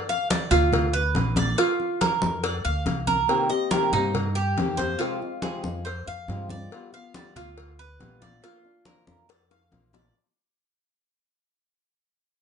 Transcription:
0.09 cuban tres F5, high conga
0.30 cuban tres D5, cowbell, high conga
0.51 upright bass D2, cuban tres F4, cowbell, high conga, low conga
0.73 cowbell, high conga, low conga
0.93 cuban tres B4, high conga
1.15 upright bass A#1, cowbell, high conga
1.36 cuban tres D5, cowbell, high conga
1.58 cuban tres F4, cowbell, high conga
1.80 high conga
2.01 cuban tres A#4, cowbell, high conga
2.22 upright bass F2, high conga
2.43 cuban tres D5, cowbell, high conga
2.65 upright bass D2, cuban tres F5, high conga
2.86 upright bass C2, cowbell, high conga
3.07 cuban tres A#4, high conga
3.28 steel-string acoustic guitar C3 D#3 A#3 C4 G4, cowbell, high conga
3.50 steel-string acoustic guitar A#3 C4 G4, cuban tres D#5, high conga
3.71 steel-string acoustic guitar C3 D#3 A#3 C4 G4, cuban tres A#4, cowbell, high conga
3.92 upright bass G2, steel-string acoustic guitar A#3 C4 G4, cuban tres D#4, cowbell, high conga, low conga
4.14 muted steel-string acoustic guitar stroke, cowbell, high conga, low conga
4.35 cuban tres G4, high conga
4.57 upright bass F2, steel-string acoustic guitar C3 D#3 A#3 C4 G4, cowbell, high conga
4.77 steel-string acoustic guitar A#3 C4 G4, cuban tres C5, cowbell, high conga
4.99 steel-string acoustic guitar C3 F3 G#3 C4 F4, cuban tres F4, cowbell, high conga
5.21 steel-string acoustic guitar G#3 C4 F4, high conga
5.42 steel-string acoustic guitar C3 F3 G#3 C4 F4, cuban tres G#4, cowbell, high conga
5.64 upright bass F2, steel-string acoustic guitar G#3 C4 F4, high conga
5.85 cuban tres C5, muted steel-string acoustic guitar stroke, cowbell, high conga
6.07 upright bass F2, cuban tres F5, high conga
6.28 upright bass G2, steel-string acoustic guitar C3 F3 G#3 C4 F4, cowbell, high conga
6.49 steel-string acoustic guitar G#3 C4 F4, cuban tres D5, high conga
6.71 steel-string acoustic guitar G3 B3 F4, cowbell, high conga
6.93 steel-string acoustic guitar B3 F4, cuban tres F5, high conga
7.14 steel-string acoustic guitar G3 B3 F4, cuban tres D5, cowbell, high conga
7.36 upright bass D2, steel-string acoustic guitar B3 F4, cuban tres F4, cowbell, high conga, low conga
7.57 muted steel-string acoustic guitar stroke, cowbell, high conga
7.79 cuban tres B4, high conga
7.99 upright bass A#1, steel-string acoustic guitar G3 B3 F4, cowbell, high conga
8.21 steel-string acoustic guitar B3 F4, cuban tres D5, cowbell, high conga
8.42 steel-string acoustic guitar F3 A#3 D4 F4, cuban tres F4, cowbell, high conga
8.64 steel-string acoustic guitar A#3 D4 F4, high conga
8.85 steel-string acoustic guitar F3 A#3 D4 F4, cuban tres A#4, cowbell, high conga
9.07 upright bass F2, steel-string acoustic guitar A#3 D4 F4, high conga
9.28 cuban tres D5, muted steel-string acoustic guitar stroke, cowbell, high bongo, high conga
9.51 cuban tres F5, high bongo, high conga
9.71 upright bass A#1, steel-string acoustic guitar F3 A#3 D4 F4, cowbell, high conga
9.93 steel-string acoustic guitar A#3 D4 F4, cuban tres D5, low bongo, high conga

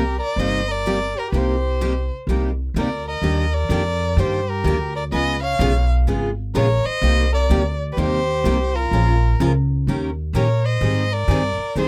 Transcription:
Already playing: upright bass C2, soprano saxophone G4, violin A#4
0.19 soprano saxophone A#4, violin D5
0.36 upright bass G1, steel-string acoustic guitar C3 G3 A#3 D#4 G4, soprano saxophone C5, violin D#5
0.68 soprano saxophone A#4, violin D5
0.86 steel-string acoustic guitar C3 G3 A#3 D#4 G4
1.15 soprano saxophone G4, violin A#4
1.27 soprano saxophone G4
1.32 upright bass C2, steel-string acoustic guitar C3 G3 A#3 D#4 G4, soprano saxophone G4, violin B4
1.37 violin C5
1.81 steel-string acoustic guitar C3 G3 A#3 D#4 G4
2.27 upright bass C2, steel-string acoustic guitar C3 G3 A#3 D#4 G4
2.74 upright bass D2, steel-string acoustic guitar C3 G3 A#3 D#4 G4, soprano saxophone A#4
2.80 violin D5
3.08 soprano saxophone A#4, violin D#5
3.22 upright bass D#2, steel-string acoustic guitar D#3 G3 A#3 D4 G4
3.54 soprano saxophone A#4, violin D5
3.69 upright bass F2, steel-string acoustic guitar D#3 G3 A#3 D4 G4
4.17 upright bass G2, steel-string acoustic guitar D#3 G3 A#3 D4 G4, soprano saxophone G4, violin C5
4.48 soprano saxophone G4, violin A#4
4.64 upright bass D2, steel-string acoustic guitar D#3 G3 A#3 D4 G4
4.95 soprano saxophone A#4, violin D5
5.12 upright bass C#2, steel-string acoustic guitar C#3 G#3 B3 F4 G#4, soprano saxophone B4, violin D#5
5.43 soprano saxophone C#5, violin F5
5.59 upright bass B1, steel-string acoustic guitar C#3 G#3 B3 F4 G#4
6.07 upright bass G#1, steel-string acoustic guitar C#3 G#3 B3 F4 G#4
6.55 upright bass A#1, steel-string acoustic guitar C#3 G#3 B3 F4 G#4, soprano saxophone A#4, violin C#5
6.85 soprano saxophone C5, violin D#5, muted upright bass stroke
7.01 upright bass C2, steel-string acoustic guitar C3 G3 A#3 D#4 G4
7.32 soprano saxophone A#4, violin D5
7.50 upright bass D2, steel-string acoustic guitar C3 G3 A#3 D#4 G4
7.92 soprano saxophone G4, violin B4
7.97 upright bass D#2, steel-string acoustic guitar C3 G3 A#3 D#4 G4, soprano saxophone G4, violin C5
8.44 upright bass C2, steel-string acoustic guitar C3 G3 A#3 D#4 G4
8.75 soprano saxophone F4, violin A#4
8.91 upright bass A#1, steel-string acoustic guitar F3 G#3 C#4 F4 A#4
9.40 upright bass C#2, steel-string acoustic guitar F3 G#3 C#4 F4 A#4
9.87 upright bass D#2, steel-string acoustic guitar D#3 A#3 C#4 G4 A#4
10.33 upright bass A#2, steel-string acoustic guitar D#3 A#3 C#4 G4 A#4, soprano saxophone A#4, violin C#5
10.65 soprano saxophone C5, violin D#5
10.81 upright bass G#2, steel-string acoustic guitar D#3 G3 C4 D#4 G#4
11.12 soprano saxophone A#4, violin D5
11.28 upright bass G2, steel-string acoustic guitar D#3 G3 C4 D#4 G#4
11.57 muted upright bass stroke
11.76 upright bass C2, steel-string acoustic guitar D#3 G3 C4 D#4 G#4, soprano saxophone G#4, violin C5

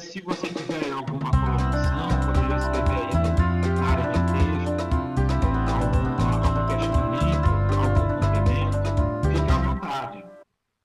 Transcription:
0.31 snare
0.43 snare
0.56 snare
0.69 snare
0.82 snare
1.07 mid tom
1.21 mid tom
1.33 fingered electric bass C2, nylon-string guitar C3, hammered dulcimer C4, kick, closed hi-hat
1.46 hammered dulcimer B3
1.58 hammered dulcimer C4, nylon-string guitar E4, cross-stick, closed hi-hat
1.72 hammered dulcimer D4, closed hi-hat
1.84 hammered dulcimer C4, kick, closed hi-hat
1.99 hammered dulcimer B3
2.10 fingered electric bass C2, nylon-string guitar G3, hammered dulcimer C4, cross-stick, closed hi-hat
2.22 closed hi-hat
2.35 hammered dulcimer C4, nylon-string guitar G4, kick, cross-stick, closed hi-hat
2.50 hammered dulcimer D4
2.61 hammered dulcimer E4, closed hi-hat
2.73 hammered dulcimer E4, cross-stick, closed hi-hat
2.86 nylon-string guitar G2, hammered dulcimer C4, kick, closed hi-hat
3.11 fingered electric bass E2, nylon-string guitar E4, hammered dulcimer E4, closed hi-hat
3.24 cross-stick, closed hi-hat
3.37 fingered electric bass F2, nylon-string guitar F3, hammered dulcimer F4, kick, closed hi-hat
3.63 hammered dulcimer G4, nylon-string guitar G4, cross-stick, closed hi-hat
3.76 hammered dulcimer G4, closed hi-hat
3.88 hammered dulcimer E4, kick, closed hi-hat
4.04 hammered dulcimer D4
4.14 fingered electric bass F2, nylon-string guitar C4, hammered dulcimer E4, cross-stick, closed hi-hat
4.27 hammered dulcimer F4, closed hi-hat
4.39 nylon-string guitar A4, kick, cross-stick, closed hi-hat
4.54 hammered dulcimer C4
4.66 hammered dulcimer D4, closed hi-hat
4.78 hammered dulcimer E4, cross-stick, closed hi-hat
4.91 nylon-string guitar C3, hammered dulcimer F4, kick, closed hi-hat
5.16 fingered electric bass C2, hammered dulcimer G4, nylon-string guitar G4, closed hi-hat
5.29 hammered dulcimer E4, cross-stick, closed hi-hat
5.41 fingered electric bass A1, nylon-string guitar A2 A3 C4 E4 B4, hammered dulcimer C4, kick, closed hi-hat
5.54 hammered dulcimer B3
5.66 hammered dulcimer C4, nylon-string guitar E4, cross-stick, closed hi-hat
5.80 hammered dulcimer D4, closed hi-hat
5.93 hammered dulcimer C4, kick, closed hi-hat
6.05 hammered dulcimer B3
6.18 fingered electric bass A1, nylon-string guitar A3, hammered dulcimer C4, cross-stick, closed hi-hat
6.32 closed hi-hat
6.43 hammered dulcimer C4, nylon-string guitar C5, kick, cross-stick, closed hi-hat
6.56 hammered dulcimer D4
6.68 hammered dulcimer E4, closed hi-hat
6.81 hammered dulcimer E4, cross-stick, closed hi-hat
6.92 nylon-string guitar E3, hammered dulcimer C4, kick, closed hi-hat
7.18 fingered electric bass D2, hammered dulcimer E4, nylon-string guitar E4, closed hi-hat
7.32 cross-stick, closed hi-hat
7.43 fingered electric bass G1, nylon-string guitar G2, hammered dulcimer F4, kick, closed hi-hat
7.69 nylon-string guitar D4, hammered dulcimer G4, cross-stick, closed hi-hat
7.83 hammered dulcimer F4, closed hi-hat
7.95 hammered dulcimer E4, kick, closed hi-hat
8.09 hammered dulcimer D4
8.21 fingered electric bass G1, nylon-string guitar G3, hammered dulcimer E4, cross-stick, closed hi-hat
8.35 hammered dulcimer F4, closed hi-hat
8.46 nylon-string guitar B4, kick, cross-stick, closed hi-hat
8.61 hammered dulcimer C4
8.72 hammered dulcimer D4, closed hi-hat
8.85 hammered dulcimer E4, cross-stick, closed hi-hat
8.97 nylon-string guitar A2, hammered dulcimer F4, kick, closed hi-hat
9.23 fingered electric bass D2, nylon-string guitar B2, hammered dulcimer G4, closed hi-hat
9.36 hammered dulcimer E4, cross-stick, closed hi-hat
9.48 fingered electric bass C2, nylon-string guitar C3 G3 C4 E4 G4, hammered dulcimer C4, kick, crash

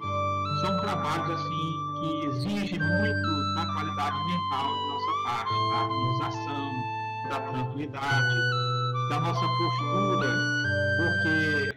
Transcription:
Already playing: harp A3 E4 A4
0.01 harp G2, tin whistle D6
0.45 harp D3, tin whistle E6
0.90 tin whistle D6
0.95 harp B3
1.88 harp D4
2.80 harp G2, tin whistle G6
3.24 tin whistle E6
3.62 tin whistle E6
3.69 tin whistle D6
4.11 tin whistle C6
4.56 tin whistle B5
4.60 harp B3 G4 A4
5.00 tin whistle D6
5.45 tin whistle C6
5.50 harp A2
5.89 tin whistle C6
6.34 tin whistle A5
7.24 harp C4 G4 A4
8.08 harp B2, tin whistle F#6
8.52 tin whistle E6
8.94 tin whistle D6
9.36 tin whistle C6
9.77 harp B3 D4, tin whistle D6
9.83 harp A4
10.21 tin whistle F#6
10.64 harp G2, tin whistle G6

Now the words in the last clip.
são trabalhos assim que exigem muito da qualidade mental de nossa parte, da harmonização, da tranquilidade, da nossa postura, porque